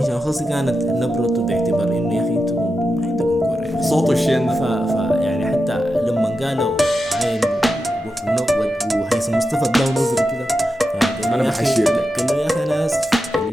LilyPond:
<<
  \new Staff \with { instrumentName = "Grand piano" } { \time 4/4 \key a \phrygian \tempo 4 = 142 d''8. f''16 e''8 d''8 e''8 f''4 e''8 | d''8. f''16 e''8 d''8 e''8 f''4 bes'8 | e''8. f''16 e''8 d''8 e''8 f''4 e''8 | d''8. e''16 d''8 c''8 d''8 e''4 a'8 |
d''8. f''16 e''8 d''8 e''8 f''4 e''8 | d''8. f''16 e''8 d''8 e''8 f''4 bes'8 | e''8. f''16 e''8 d''8 e''8 f''4 e''8 | d''8. e''16 d''8 c''8 d''8 e''4 a'8 | }
  \new Staff \with { instrumentName = "Analog synth pad" } { \time 4/4 \key a \phrygian <f bes d' bes'>1~ | <f bes d' bes'>1 | <e a c' a'>1~ | <e a c' a'>1 |
r1 | r1 | r1 | r1 | }
  \new DrumStaff \with { instrumentName = "Drums" } \drummode { \time 4/4 r4 r4 r4 r4 | r4 r4 r4 r4 | r4 r4 r4 r4 | r4 r4 r4 r4 |
<cymc hh>8. hh16 hh8 <hh ss>8 <hc sn>8 hh8 r16 hh8 hh16 | hh8. hh16 hh8 <hh ss>8 r8. hh16 <hc sn>16 hh16 hho8 | hh8. hh16 hh8 <hh ss>8 <hc sn>8 hh8 r16 hh8 hh16 | hh8. hh16 hh8 <hh ss>8 r8. hh16 <hc sn>16 hh16 ss8 | }
>>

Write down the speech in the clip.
هشام الخلصي كانت نبرته باعتبار إنه يا أخي أنتم ما عندكم كورة أخي. صوته الشين ده. ف... ف يعني حتى لما قالوا عين و- و- و- وهيثم مصطفى اداه نظري كده فقال يا أخي- بحشير لك. قال له يا أخي أنا آسف. قال لي